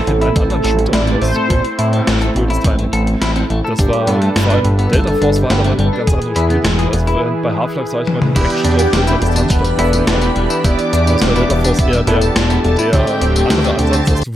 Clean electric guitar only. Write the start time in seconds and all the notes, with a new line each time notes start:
0.21 E4
0.36 C4
0.50 A3
0.64 A4
0.93 E4
1.07 C4
1.22 A3
1.36 A4
1.50 A4
1.79 E4
1.93 C4
2.07 A3
2.21 A4
2.50 E4
2.64 C4
2.79 A3
2.93 A4
3.22 E4
3.36 C4
3.50 A3
3.65 A4
3.79 D4
4.07 B3
4.22 A3
4.36 G3
4.50 D4
4.79 B3
4.93 A3
5.07 G3
5.22 D4
5.50 B3
5.64 A3
5.79 G3
5.93 D4
6.07 G#4
6.36 E4
6.50 B3
6.65 G#3
6.79 G#4
7.07 E4
8.36 E4
8.64 D4
8.79 B3
8.93 G3
9.07 E4
9.36 D4
9.50 B3
9.64 G3
9.79 E4
10.07 D4
10.22 B3
10.36 G3
10.50 E4
10.65 E4
10.93 D4
11.07 B3
11.22 G3
11.36 E4
11.64 D4
11.79 B3
11.93 G3
12.07 E4
12.36 D4
12.50 B3
12.64 G3
12.79 E4
12.93 D4
13.22 C4
13.36 A3
13.50 G3
13.64 D4
13.93 C4
14.07 A3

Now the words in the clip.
einen, einen anderen Shooter mit rauszubringen, ach, blödes Timing. Das war vor allem Delta Force war halt aber ein ganz anderes Spielding, weil während bei Half-Life, sag ich mal, die Action so auf kurzer Distanz stattgefunden hat. Was bei Delta Force eher der, der andere Ansatz, dass du